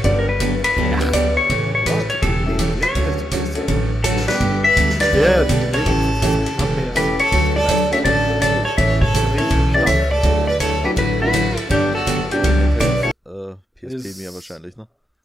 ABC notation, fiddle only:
X:1
M:4/4
L:1/8
Q:"Swing" 1/4=165
K:D
V:1 name="Fiddle"
z8 | z8 | z6 F G- | G B2 B4 A- |
A4- A z G A- | A A2 c A2 A A | c A2 A2 B c A- | A B A G F F3 |
D F2 D2 z B A |]